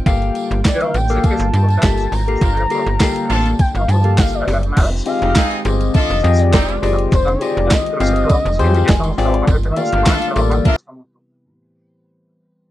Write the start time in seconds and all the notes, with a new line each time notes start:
Already playing: G5
0.06 G1 D3 G3 A#3 F4 G4 A4 F5, kick, closed hi-hat, tambourine
0.22 closed hi-hat
0.35 closed hi-hat, tambourine
0.51 G1, closed hi-hat
0.65 D5, kick, snare, clap, closed hi-hat, tambourine
0.81 F5, closed hi-hat
0.94 A1 G5, closed hi-hat, tambourine
1.10 A#3 G4 A4 F5, closed hi-hat, tambourine
1.23 A5, kick, closed hi-hat, tambourine
1.39 G1, closed hi-hat
1.53 G2, closed hi-hat, tambourine
1.69 closed hi-hat, tambourine
1.82 G1 A#3 G4 A4 E5, kick, snare, clap, closed hi-hat, tambourine
1.98 closed hi-hat, tambourine
2.12 G#1 A#5, open hi-hat, tambourine
2.27 A#3 G4 A4 F5, closed hi-hat
2.41 G1 D4 F4 A#4, kick, closed hi-hat, tambourine
2.57 A4 F5, closed hi-hat
2.70 A#3 G4 A4 F5, closed hi-hat, tambourine
2.86 G1, closed hi-hat
3.00 A#3 G4 A4 F5, kick, snare, clap, closed hi-hat, tambourine
3.16 closed hi-hat
3.30 A1 D4 F4 A4 A5, closed hi-hat, tambourine
3.46 closed hi-hat, tambourine
3.59 G5, kick, closed hi-hat, tambourine
3.75 G1 F5, closed hi-hat, tambourine
3.88 G2 A5, closed hi-hat, tambourine
4.04 A#3 G4 A4 F5, closed hi-hat
4.18 G1 F5, kick, snare, clap, closed hi-hat, tambourine
4.33 D5, closed hi-hat, tambourine
4.48 F#1, open hi-hat, tambourine
4.63 closed hi-hat
4.77 F1 D#3 G#3 C4 F4 G4, kick, closed hi-hat, crash, tambourine
4.93 closed hi-hat
5.06 C4 F4 G4 G#4 D#5 F5, closed hi-hat, tambourine
5.22 F1 C4 D#4 G4, closed hi-hat
5.35 C4 D#4 G#4, kick, snare, clap, closed hi-hat, tambourine
5.51 closed hi-hat
5.65 G1 C4 F4 G4 G#4 D#5, closed hi-hat, tambourine
5.81 closed hi-hat, tambourine
5.94 D4 F4 A4 D#5, kick, closed hi-hat, tambourine
6.10 F1, closed hi-hat, tambourine
6.23 F2 C4 F4 G4 G#4 D#5, closed hi-hat, tambourine
6.39 D5, closed hi-hat
6.53 F1 C4 D#4 G4, kick, snare, clap, closed hi-hat, tambourine
6.68 closed hi-hat, tambourine
6.82 F#1 C4 F4 G4 G#4 D5 D#5, open hi-hat, tambourine
6.99 closed hi-hat
7.12 F1 C5, kick, closed hi-hat, tambourine
7.28 closed hi-hat
7.35 C#5
7.41 C4 F4 G4 G#4 D5 D#5, closed hi-hat, tambourine
7.57 F1, closed hi-hat
7.71 D#5, kick, snare, clap, closed hi-hat, tambourine
7.86 closed hi-hat
8.00 G1 C4 F4 G4 G#4 F5, closed hi-hat, tambourine
8.16 closed hi-hat, tambourine
8.29 kick, closed hi-hat, tambourine
8.45 F1, closed hi-hat, tambourine
8.59 F2 C4 F4 G4 G#4 C5 D#5, closed hi-hat, tambourine
8.75 F5, closed hi-hat, tambourine
8.88 F1 G#5, kick, snare, clap, closed hi-hat, tambourine
9.04 C6, closed hi-hat, tambourine
9.18 G#1 C4 F4 G4 G#4 D5, open hi-hat, tambourine
9.34 closed hi-hat
9.47 G1 D3 G3 A3 A#3, kick, closed hi-hat, tambourine
9.63 closed hi-hat
9.71 E5
9.76 A#3 F4 G4 A4 D5 F5, closed hi-hat, tambourine
9.92 G1 A#3 D4 G4, closed hi-hat
10.06 D4 F4 A4, kick, snare, clap, closed hi-hat, tambourine
10.22 closed hi-hat
10.36 A1 A#3 F4 G4 A4 D5, closed hi-hat, tambourine
10.51 closed hi-hat, tambourine
10.65 D4 F4 A#4 E5, kick, closed hi-hat, tambourine